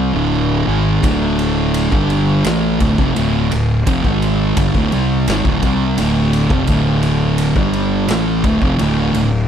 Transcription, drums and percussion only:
1.03 kick loud
1.03 ride medium
1.39 ride medium
1.74 ride medium
1.92 kick loud
2.10 ride medium
2.44 snare loud
2.44 ride medium
2.80 kick loud
2.80 ride medium
2.98 kick loud
3.16 ride medium
3.52 ride medium
3.87 kick loud
3.87 ride loud
4.04 kick loud
4.22 ride medium
4.57 kick loud
4.57 ride medium
4.75 kick medium
4.92 ride medium
5.28 snare loud
5.28 ride medium
5.45 kick loud
5.63 kick medium
5.63 ride medium
5.98 ride medium
6.33 ride medium
6.50 kick loud
6.67 kick loud
6.67 ride medium
7.03 ride medium
7.38 ride medium
7.56 kick loud
7.73 ride medium
8.08 snare loud
8.08 ride medium
8.44 kick loud
8.44 ride medium
8.62 kick loud
8.79 ride medium
9.14 ride medium

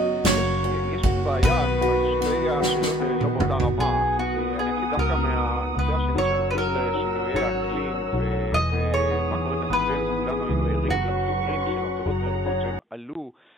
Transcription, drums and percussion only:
0.25 snare loud
0.25 ride medium
0.64 ride soft
1.03 kick medium
1.03 ride medium
1.43 kick loud
1.43 ride medium
1.82 ride soft
2.22 snare soft
2.22 ride medium
2.62 snare medium
2.82 snare medium
3.21 mid tom medium
3.40 mid tom medium
3.60 floor tom medium

